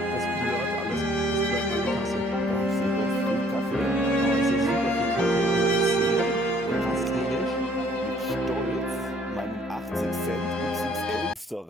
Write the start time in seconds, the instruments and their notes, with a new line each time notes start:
Already playing: grand piano F2 G#3 C4 F4, viola G#3, cello G#4, violin G#5
0.43 violin G#4
0.91 grand piano D#2, viola G3, cello G4, violin G5
1.50 cello G#4
1.60 cello G4
1.69 cello F4
1.76 cello G4
1.86 cello A#3, violin A#4 C5
2.32 grand piano G3 C4 G4, cello C4, violin C5
3.26 violin C5
3.73 grand piano C#2, viola A#3, cello C#4, violin C#5
4.68 cello F4, violin A#4 F5
5.16 grand piano F3 F4 A#4, viola A#3, cello G4, violin G5
6.18 cello F4, violin A#4 F5
6.70 grand piano C2 G#3 F4 C5, cello C4, viola C4, violin C5
7.78 violin F5
8.29 grand piano C2 G3 E4 C5, viola E4
8.83 viola F4
9.39 viola E4, violin E5
9.91 grand piano F2 G#3 F4 C5, viola G#3, cello C4, violin C5 G#5
10.94 cello D#4, violin D#5